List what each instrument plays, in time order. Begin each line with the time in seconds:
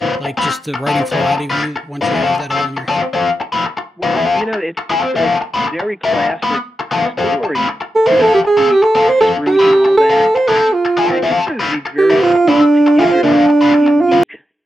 0.00 overdriven electric guitar C4 F4 B4
0.25 muted overdriven electric guitar stroke
0.37 overdriven electric guitar C4 F4 B4
0.50 muted overdriven electric guitar stroke
0.74 muted overdriven electric guitar stroke
0.87 overdriven electric guitar C4 F4 A4
1.00 muted overdriven electric guitar stroke
1.12 overdriven electric guitar C4 F4 A4
1.37 muted overdriven electric guitar stroke
1.50 overdriven electric guitar C4 F4 B4
1.63 muted overdriven electric guitar stroke
1.76 muted overdriven electric guitar stroke
2.01 overdriven electric guitar C4 F4 B4
2.14 overdriven electric guitar C4 F4 A4
2.39 muted overdriven electric guitar stroke
2.51 overdriven electric guitar C4 F4 A4
2.77 muted overdriven electric guitar stroke
2.88 overdriven electric guitar C4 F4 A4
3.02 muted overdriven electric guitar stroke
3.14 overdriven electric guitar C4 F4 A4
3.40 muted overdriven electric guitar stroke
3.52 overdriven electric guitar C4 F4 B4
3.65 muted overdriven electric guitar stroke
3.77 muted overdriven electric guitar stroke
4.03 overdriven electric guitar C4 F4 B4
4.15 overdriven electric guitar C4 F4 A4
4.41 muted overdriven electric guitar stroke
4.53 muted overdriven electric guitar stroke
4.77 muted overdriven electric guitar stroke
4.90 overdriven electric guitar C4 F4 A4
5.03 muted overdriven electric guitar stroke
5.16 overdriven electric guitar B3 F4 A4
5.41 muted overdriven electric guitar stroke
5.54 overdriven electric guitar B3 F4 B4
5.67 muted overdriven electric guitar stroke
5.80 muted overdriven electric guitar stroke
6.04 overdriven electric guitar B3 F4 B4
6.30 muted overdriven electric guitar stroke
6.43 overdriven electric guitar B3 F4 B4
6.55 muted overdriven electric guitar stroke
6.80 muted overdriven electric guitar stroke
6.91 overdriven electric guitar B3 F4 A4
7.05 muted overdriven electric guitar stroke
7.18 overdriven electric guitar C4 F4 A4
7.43 muted overdriven electric guitar stroke
7.55 overdriven electric guitar C4 F4 B4
7.68 muted overdriven electric guitar stroke
7.81 muted overdriven electric guitar stroke
7.95 alto saxophone A4
8.06 overdriven electric guitar C4 F4 B4, alto saxophone C5
8.18 overdriven electric guitar C4 F4 A4, alto saxophone A4
8.34 alto saxophone G4
8.43 alto saxophone G#4, muted overdriven electric guitar stroke
8.57 overdriven electric guitar C4 F4 A4
8.72 alto saxophone G4
8.82 alto saxophone A4, muted overdriven electric guitar stroke
8.95 overdriven electric guitar C4 F4 A4
9.08 alto saxophone C5, muted overdriven electric guitar stroke
9.21 overdriven electric guitar C4 F4 A4, alto saxophone A4
9.46 alto saxophone G4, muted overdriven electric guitar stroke
9.59 overdriven electric guitar C4 F4 B4
9.72 muted overdriven electric guitar stroke
9.85 muted overdriven electric guitar stroke
9.97 alto saxophone A4
10.10 overdriven electric guitar C4 F4 B4
10.35 alto saxophone C5, muted overdriven electric guitar stroke
10.48 overdriven electric guitar C4 F4 B4, alto saxophone A4
10.61 muted overdriven electric guitar stroke
10.73 alto saxophone F4
10.85 muted overdriven electric guitar stroke
10.97 overdriven electric guitar C4 F4 A4
11.11 muted overdriven electric guitar stroke
11.23 overdriven electric guitar C4 F4 A4
11.47 muted overdriven electric guitar stroke
11.59 overdriven electric guitar C4 F4 B4
11.73 muted overdriven electric guitar stroke
11.86 muted overdriven electric guitar stroke
11.98 alto saxophone G4
12.10 overdriven electric guitar C4 F4 B4
12.22 alto saxophone F4
12.35 muted overdriven electric guitar stroke
12.48 overdriven electric guitar C4 F4 B4, alto saxophone D4
12.61 muted overdriven electric guitar stroke
12.87 muted overdriven electric guitar stroke
12.99 overdriven electric guitar C4 F4 A4, alto saxophone F4
13.11 muted overdriven electric guitar stroke
13.23 overdriven electric guitar B3 F4 A4, alto saxophone D4
13.49 muted overdriven electric guitar stroke
13.61 overdriven electric guitar B3 F4 B4
13.73 muted overdriven electric guitar stroke
13.86 muted overdriven electric guitar stroke
14.01 alto saxophone F4
14.12 overdriven electric guitar B3 F4 B4